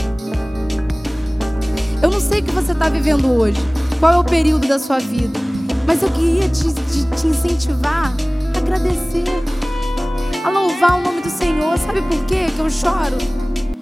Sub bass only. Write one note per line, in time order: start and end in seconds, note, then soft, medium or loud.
0.00 0.16 A1 medium
0.34 1.74 A1 medium
1.78 2.29 A1 medium
2.33 2.47 C#2 medium
2.49 3.17 A1 medium
3.20 4.60 C2 medium
5.71 5.88 C2 medium
6.06 7.46 C2 medium
7.49 7.86 C2 medium
7.85 8.89 G1 medium
8.90 10.31 D1 medium
11.42 11.59 D1 loud
11.77 13.17 D1 loud
13.20 13.72 D1 medium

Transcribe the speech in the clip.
Eu não sei o que você está vivendo hoje, qual é o período da sua vida, mas eu queria te, te, te incentivar a agradecer, a louvar o nome do Senhor. Sabe por quê que eu choro?